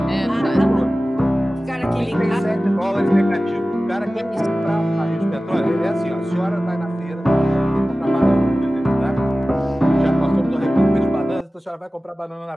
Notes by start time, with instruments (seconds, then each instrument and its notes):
Already playing: grand piano C2, upright piano C3 C4 D4 D#4 E4
0.09 nylon-string guitar G3
0.23 nylon-string guitar A#3
0.40 upright piano C3 C4 D4 E4, nylon-string guitar C4
0.53 grand piano D2, upright piano C3 C4 D4 E4, nylon-string guitar G3
1.18 grand piano C2, nylon-string guitar E3
1.83 grand piano A#1
2.12 upright piano G2 G3 A#3 F4, nylon-string guitar F3
2.63 nylon-string guitar G3
2.80 nylon-string guitar A#3
2.95 upright piano G2 G3 A#3 F4, nylon-string guitar C4
3.08 upright piano G2 G3 A#3 F4, nylon-string guitar G3
3.73 nylon-string guitar A#3
4.06 nylon-string guitar A3
4.37 upright piano A2 E3 G3 E4
4.67 nylon-string guitar E3
5.20 nylon-string guitar G3
5.33 nylon-string guitar A3
5.50 upright piano A2 F3 G3 E4, nylon-string guitar C4
5.63 upright piano A2 F3 G3 E4, nylon-string guitar A3
6.31 nylon-string guitar F3
7.25 grand piano C2, upright piano C3 C4 D4 E4, nylon-string guitar E3
7.75 nylon-string guitar G3
7.89 nylon-string guitar A#3
8.04 upright piano C3 C4 D4 E4, nylon-string guitar C4
8.20 grand piano A#1, upright piano C3 C4 D4 E4, nylon-string guitar G3
8.85 grand piano C2, nylon-string guitar A#3
9.16 grand piano C2, nylon-string guitar A3
9.49 grand piano C#2
9.80 grand piano C2, upright piano C3 C4 D4 D#4, nylon-string guitar E3
9.90 upright piano E4
10.30 nylon-string guitar G3
10.44 nylon-string guitar A#3
10.61 upright piano C3 C4 D4 E4, nylon-string guitar C4
10.75 grand piano D2, upright piano C3 C4 D4 E4, nylon-string guitar G3